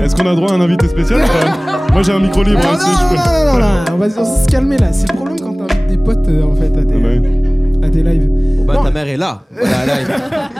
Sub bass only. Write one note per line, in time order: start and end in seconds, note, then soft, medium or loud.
0.00 0.14 E1 medium
0.81 1.30 D#1 loud
1.89 2.00 F#1 medium
2.21 2.26 D#1 soft
2.34 2.59 D#1 medium
2.96 3.09 D#1 loud
3.26 3.75 F1 loud
4.35 4.46 F1 medium
4.49 4.62 F#1 loud
4.66 4.71 E1 soft
4.79 5.04 E1 medium
5.71 8.91 D#1 medium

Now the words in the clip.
Est-ce qu'on a droit à un invité spécial ou pas Moi j'ai un micro libre Alors, non, je peux- non, non, non, non, on va, on va se calmer là. C'est le problème quand t'invites des potes euh, en fait à tes, Ah bah, à tes lives. Oh bah, Non. ta mère est là. Voilà,